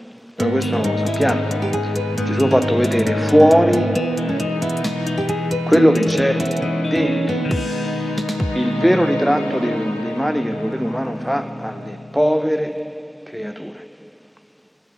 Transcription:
0.40 G#2 B2 D#3 G#3 B3 D#4, closed hi-hat
0.62 D#3, closed hi-hat
0.73 C#4
0.84 G#2 D#4, closed hi-hat
1.06 G#3 E4, closed hi-hat
1.14 closed hi-hat
1.21 closed hi-hat
1.29 G#2 D#4, closed hi-hat
1.51 B3, closed hi-hat
1.62 G4
1.73 G#2 G#4, closed hi-hat
1.95 B4, closed hi-hat
2.17 G#2 B3 C#4, closed hi-hat
2.40 D#3, closed hi-hat
2.51 C#4
2.62 G#2 D#4, closed hi-hat
2.84 G#3 E4, closed hi-hat
2.92 closed hi-hat
2.99 closed hi-hat
3.06 G#2 D#4, closed hi-hat
3.29 B3, closed hi-hat
3.40 C#4
3.51 G#2, closed hi-hat
3.73 B3, closed hi-hat
3.95 E3 B3 D#4, closed hi-hat
4.17 G#3, closed hi-hat
4.29 C#4
4.40 E3 D#4, closed hi-hat
4.62 B3 E4, closed hi-hat
4.69 closed hi-hat
4.77 closed hi-hat
4.84 E3 D#4, snare, closed hi-hat
5.07 D#4, closed hi-hat
5.18 G4
5.29 E3 G#4, closed hi-hat
5.51 B4, closed hi-hat
5.73 E3 B3 C#4, closed hi-hat
5.95 G#3, closed hi-hat
6.03 C#4, closed hi-hat
6.10 closed hi-hat
6.18 E3 D#4, closed hi-hat
6.40 B3 E4, closed hi-hat
6.45 closed hi-hat
6.51 closed hi-hat
6.57 closed hi-hat
6.62 E3 D#4
6.84 D#4
6.95 C#4
7.07 E3
7.29 B3
7.45 D#3 G#3
7.51 B2 D#3 G#3 B3 D#4, kick, crash
7.57 D#4
8.18 snare
8.29 snare
8.40 kick

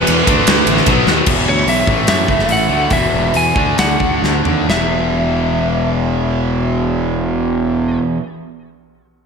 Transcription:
Already playing: E2 B2 E3 B4
0.07 E2, ride
0.26 D2 D3 A3 D4, kick, ride
0.47 D2, snare, ride
0.66 A1, ride
0.77 snare
0.86 B1 B2 F#3, kick, ride
0.90 B3
1.07 D#2, snare
1.26 E1 E2 B2 E3, kick, crash
1.46 D2 C#5
1.67 B1 E5, open hi-hat
1.87 A1 A2 E3, kick
1.92 A3
2.07 F#2 E5, snare, open hi-hat
2.28 F#1, kick
2.39 snare
2.49 A1 F#5, open hi-hat
2.69 D2 A2 E3 A3
2.90 E1 E2 B2 E3 E5, kick, open hi-hat
3.13 E1
3.34 E2 G#5, open hi-hat
3.55 D2 D3 A3 D4, kick
3.78 D2 F#5, snare, open hi-hat
4.00 D2, kick
4.23 D2, snare
4.43 D#2 D3 A3 D4, floor tom
4.67 E1 E2 B2 E3 E5, snare

